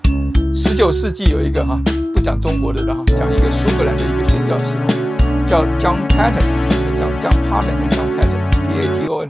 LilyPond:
<<
  \new Staff \with { instrumentName = "Vibraphone" } { \time 5/4 \key b \dorian \tempo 4 = 99 cis'8 e'8 fis'4 e'8 cis'8 e'4 cis'8 e'8 | a'4 fis'8 fis'8 gis'4 fis'8 d'8 e'4 | d'8 e'8 fis'4 e'8 d'8 fis'4 d'8 fis'8 | }
  \new Staff \with { instrumentName = "Analog synth pad" } { \time 5/4 \key b \dorian r1 r4 | <d a cis'>1~ <d a cis'>4 | <d a cis'>1~ <d a cis'>4 | }
  \new Staff \with { instrumentName = "Fretless electric bass" } { \clef bass \time 5/4 \key b \dorian cis,8 cis,4. cis,4. gis,,4. | b,,8 b,,4. b,4. b,,4. | b,,8 b,,4. b,,4. fis,4. | }
  \new DrumStaff \with { instrumentName = "Drums" } \drummode { \time 5/4 <hh bd>8 <hh bd>8 <hh sn>8 hh8 <hh bd>8 hh8 <hh sn>8 <hh bd>8 <hh sn>8 hh8 | <hh bd>8 <hh bd>8 <hh sn>8 <hh sn>8 <hh bd>8 hh8 <hh sn>8 <hh bd>8 hh8 hh8 | <hh bd>8 <hh bd sn>8 <hh sn>8 hh8 <hh bd>8 hh8 <hh sn>8 <hh bd>8 <hh bd>8 hh8 | }
>>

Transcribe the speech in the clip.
十九世纪有一个哈。不讲中国的了哈，讲一个苏格兰的一个宣教士哈，叫 John Patton 哈，应该讲 John Patton 还是 John Patton？P A T O N。